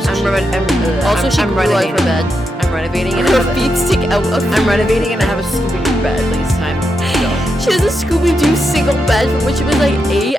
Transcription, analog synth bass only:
X:1
M:4/4
L:1/16
Q:1/4=93
K:F
V:1 name="Analog synth bass" clef=bass
B,,,2 B,,,2 B,,,2 B,,,2 B,,, B,,, B,, z F,,2 B,,, z | F,,,2 F,,,2 F,,,2 F,,,2 F,,, F,,, F,,2 F,,,2 F,,, z | F,,,2 F,,,2 F,,,2 F,,,2 F,,, F,,, F,,2 F,,,2 F,,, z | D,,2 D,,2 D,,2 D,,2 D,, D,, D,,,2 D,,2 D,, z |]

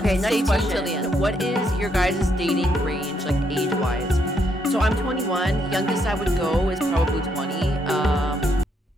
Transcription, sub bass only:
X:1
M:4/4
L:1/16
Q:"Swing 16ths" 1/4=111
K:F#m
V:1 name="Sub bass" clef=bass
F,,, z2 C,, z8 z2 F,,, z | F,,, z2 C,, z8 z2 C,, z | F,,, z2 C,, z8 z2 F,,, z | F,,, z2 C,, z6 z C,, z2 F,,, z |]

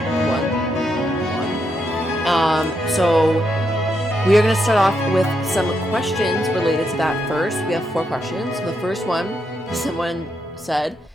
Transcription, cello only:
X:1
M:6/8
L:1/16
Q:3/8=88
K:E
V:1 name="Cello" clef=bass
D,,3 C,, B,,2 D,,2 C,,2 F,,2 | E,,12 | G,,12 | G,,6 C,6 |
F,,6 B,,6 | C,6 A,,6 | B,,6 B,,6 | E,,2 z8 z2 |]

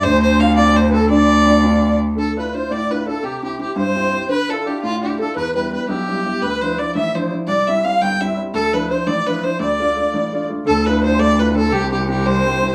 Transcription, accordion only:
X:1
M:6/8
L:1/16
Q:3/8=113
K:Ddor
V:1 name="Accordion"
c2 c2 f2 d3/2 d/2 c3/2 B/2 A2 | d8- d2 z2 | A2 B2 c2 d2 B2 A2 | G2 G2 G2 c6 |
B2 A2 G2 F2 G2 A2 | B2 B2 B2 G6 | B4 d2 e2 c2 z2 | d2 e2 f2 g2 e2 z2 |
A2 B2 c2 d2 B2 c2 | d8- d2 z2 | A2 B2 c2 d2 B2 A2 | G2 G2 G2 c6 |]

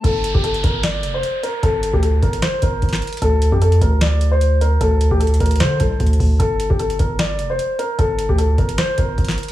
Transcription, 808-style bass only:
X:1
M:4/4
L:1/16
Q:1/4=151
K:Gm
V:1 name="808-style bass" clef=bass
G,,,3 G,,,3 G,,,4 F,,,2 z4 | G,,,3 D,,3 G,,,2 z2 G,,,2 G,,,2 z2 | D,,3 F,,3 D,,8- D,,2 | D,,3 D,,3 D,,2 D,2 C,,2 D,,2 D,,2 |
G,,,3 G,,,3 G,,,4 F,,,2 z4 | G,,,3 D,,3 G,,,2 z2 G,,,2 G,,,2 z2 |]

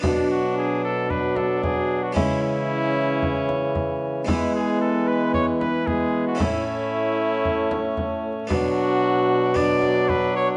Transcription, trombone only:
X:1
M:4/4
L:1/8
Q:1/4=114
K:Bdor
V:1 name="Trombone" clef=bass
F,4 F,4 | E,8 | G,6 G,2 | A,8 |
F,4 F,4 |]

